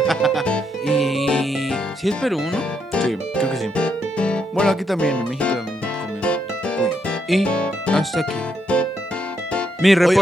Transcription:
X:1
M:4/4
L:1/8
Q:"Swing" 1/4=146
K:Dm
V:1 name="Steel-string acoustic guitar"
(3=B c B A B c ^c d e | f3 e d F A d | c A B A3 z2 | c d f _e =e A c e |
(3d c d e d ^c e g f | e A c e f e f e |]
V:2 name="Steel-string acoustic guitar"
[A,,E,G,CEA] z [A,,E,G,CEA] z [D,A,C^FA] z [D,A,CFA] z | [G,,D,F,B,DG] z [G,,D,F,B,DG] z [G,,D,F,B,DG] z [G,,D,F,B,DG] z | [E,B,DG] z [E,B,DG] z [A,,E,G,^CEA] z [A,,E,G,CEA] z | [D,A,CFA] z [D,A,CFA] z [D,A,CFA] z [D,A,CFA] z |
[E,B,DG] z [E,B,DG] z [A,,E,G,^CEA] z [A,,E,G,CEA] z | [D,A,CFA] z [D,A,CFA] z [D,A,CFA] z [D,A,CFA] z |]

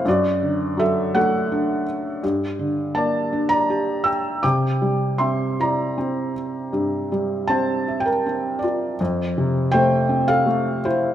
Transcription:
X:1
M:3/4
L:1/16
Q:1/4=81
K:Cmix
V:1 name="Felt piano"
[^Fd]4 [Ae]2 [A^f]4 z2 | z4 [da]3 [db]3 [ge']2 | [gd']4 [ec']2 [db]4 z2 | z4 [ca]3 [Bg]3 [Fd]2 |
z4 [cg]3 [Af]3 [Ec]2 |]
V:2 name="Felt piano"
^F,,2 D,2 ^F,2 A,2 D4 | G,,2 D,2 B,2 D2 G4 | C,2 G,2 C2 E2 C4 | G,,2 G,2 C2 e2 C4 |
F,,2 C,2 A,2 C2 A,4 |]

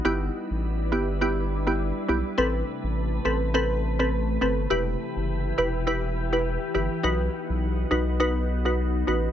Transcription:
X:1
M:4/4
L:1/16
Q:"Swing 16ths" 1/4=103
K:Em
V:1 name="Synth pluck"
[B,EG]4 z2 [B,EG] z [B,EG]3 [B,EG] z2 [B,EG] z | [CAB]4 z2 [CAB] z [CAB]3 [CAB] z2 [CAB] z | [EGB]4 z2 [EGB] z [EGB]3 [EGB] z2 [EGB] z | [^DFB]4 z2 [DFB] z [DFB]3 [DFB] z2 [DFB] z |]
V:2 name="Ambient pad"
[G,DEB]16 | [C,A,B]16 | [E,EGB]16 | [B,^DF]16 |]
V:3 name="Sub bass" clef=bass
G,,,2 z A,,,3 G,,,6- G,,, z B,,, z | A,,,2 z A,,,3 A,,,8 G,,,2 | E,,,2 z F,,,3 E,,,6- E,,, z G,,, z | B,,,2 z B,,,3 B,,,8 A,,,2 |]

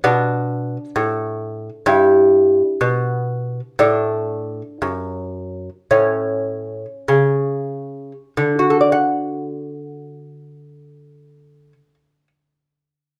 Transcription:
X:1
M:4/4
L:1/8
Q:1/4=54
K:D
V:1 name="Lute"
D4 E4 | D4 C4 | [D,FAdf]8 |]
V:2 name="Lute" clef=bass
B,,2 A,,2 G,,2 B,,2 | A,,2 F,,2 A,,2 C,2 | z8 |]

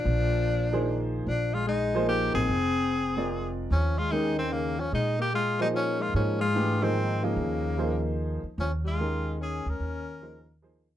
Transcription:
X:1
M:3/4
L:1/8
Q:"Swing" 1/4=148
K:Eb
V:1 name="Grand piano"
z3 [E,F,B,Ac]3 | z3 [F,B,EAc]3 | z3 [A,CFBd]3 | z2 [E,A,_DGB]3 z |
z3 [F,B,EAc]3 | [F,B,EAc] z [=E,=A,DG_c] [F,B,_E_A=c]2 [F,B,EAe]- | [F,B,EAe]2 [F,B,EAc]3 z | z2 [E,A,_DGB]3 z |
z2 [F,B,EAc] z [F,B,EAc] z |]
V:2 name="Tenor saxophone"
D4- D z | D F E2 G A- | A4- A z | _D F E C B, D |
E G F E _D F | _D F2 C2 B,- | B,4 z2 | _D F3 A B- |
B4 z2 |]
V:3 name="Alto saxophone" clef=bass
F,4- F, z | F, A, A,2 B, C- | C4- C z | F, A, A, E, _D, F, |
A, B, A, G, F, A, | F, A,2 E,2 _D,- | _D,4 z2 | F, A,3 _D D- |
_D4 z2 |]
V:4 name="Upright bass" clef=bass
B,,,6 | B,,,4- B,,, =A,,, | F,,,6 | E,,6 |
B,,6 | A,,6 | E,,4- E,, z | E,,4- E,, D,, |
E,,6 |]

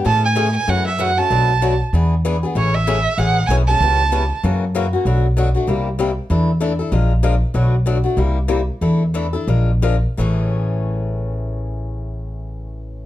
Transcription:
X:1
M:4/4
L:1/8
Q:"Swing" 1/4=192
K:A
V:1 name="Violin"
a g2 g f e f a- | a3 z4 z | c e3 f2 g a- | a4 z4 |
z8 | z8 | z8 | z8 |
z8 | z8 |]
V:2 name="Steel-string acoustic guitar"
[C,E,A,CG] z [C,E,A,CG] z [C,E,A,CF] z [C,E,A,CF] [A,CF] | [B,,F,A,DF] z [B,,F,A,DF] z [E,B,DG] z [E,B,DG] [B,DG] | [C,E,A,CG] z [C,E,A,CG] z [C,E,A,CG] z [C,E,A,CG] [A,CG] | [C,E,B,C=G] z [C,E,B,CG] z [C,E,^A,CF] z [C,E,A,CF] [A,CF] |
[B,,F,A,DF] z [B,,F,A,DF] [A,DF] [=C,=G,_B,E=G] z [C,G,B,EG] z | [E,A,DEA] z [E,A,DEA] [DEA] [=F,_A,D=F_B] z [F,A,DFB] z | [B,,F,A,DF] z [B,,F,A,DF] [A,DF] [=C,=G,_B,E=G] z [C,G,B,EG] z | [E,A,DEA] z [E,A,DEA] [DEA] [=F,_A,D=F_B] z [F,A,DFB] z |
[A,,C,E,A,CG]8- | [A,,C,E,A,CG]8 |]
V:3 name="Upright bass" clef=bass
A,,4 F,,4 | B,,,4 E,,4 | A,,,4 A,,,2 B,,,2 | C,,4 F,,4 |
B,,,4 =C,,4 | E,,4 _B,,,4 | B,,,4 =C,,4 | E,,4 _B,,,4 |
A,,,8- | A,,,8 |]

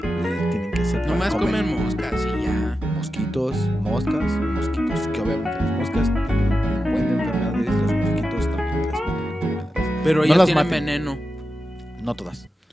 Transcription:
X:1
M:4/4
L:1/16
Q:"Swing" 1/4=173
K:Bmix
V:1 name="Electric slide guitar"
[=F_A]2 [A_c]6 [FA]2 [=DF]4 [^D^F]2- | [DF]6 [EG]2 [FA]2 [DF]4 z2 | z12 z2 [^B,D]2 | [G,C]2 [CE]4 [B,D]2 [CE]6 [CF]2- |
[CF]2 [CE]2 [^A,C]2 [CE]2 [CF]2 [CE]4 [B,D]2- | [B,D]2 [A,C]4 [G,B,]2 [G,^B,]2 [B,D]4 [CE]2- | [CE]2 [EG]4 [F^A]8 z2 | B16- |
B16 |]
V:2 name="Steel-string acoustic guitar"
[=F,_C=D_A]2 z2 [F,CDA] z3 [F,CDA]2 z2 [F,CDA] z3 | [B,,F,A,DF]2 z2 [B,,F,A,DF] z3 [B,,F,A,DF]2 z2 [B,,F,A,DF] z3 | [D,F,CD^A]2 z2 [D,F,CDA] z3 [D,F,^B,DG]2 z2 [D,F,B,DG] z3 | [C,E,B,CG]2 z2 [C,E,B,CG] z3 [C,E,B,CG]2 z2 [C,E,B,CG] z3 |
[C,E,^A,CF]2 z2 [C,E,A,CF] z3 [C,E,A,CF]2 z2 [C,E,A,CF] z3 | [B,,F,A,DF]2 z2 [B,,F,A,DF] z3 [D,F,^B,DG]2 z2 [D,F,B,DG] z3 | [C,E,B,CG]2 z2 [C,E,B,CG] z3 [C,E,^A,CF]2 z2 [C,E,A,CF] z3 | [B,,F,A,DF]16- |
[B,,F,A,DF]16 |]
V:3 name="Upright bass" clef=bass
=F,,8 _C,,8 | B,,,4 A,,,4 B,,,4 C,,4 | D,,8 G,,,8 | C,,8 D,,4 E,,4 |
F,,4 F,,,4 G,,,4 ^A,,,4 | B,,,8 G,,,8 | C,,8 F,,8 | B,,,16- |
B,,,16 |]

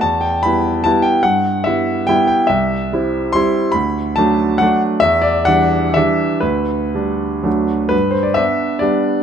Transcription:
X:1
M:3/4
L:1/16
Q:1/4=139
K:Em
V:1 name="Grand piano"
a2 g2 b4 a2 g2 | f4 e4 g2 g2 | [K:G] e8 c'4 | b4 a4 f2 z2 |
e2 d2 f4 e4 | B8- B2 z2 | B2 c d e4 d4 |]
V:2 name="Grand piano"
E,,4 [G,B,E]4 [G,B,E]4 | G,,4 [G,B,E]4 [G,B,E]4 | [K:G] C,,4 [G,CE]4 [G,CE]4 | D,,4 [F,A,D]4 [F,A,D]4 |
E,,4 [E,G,D]4 [E,G,D]4 | D,,4 [G,D]4 [D,,F,A,D]4 | G,,4 [B,D]4 [G,B,D]4 |]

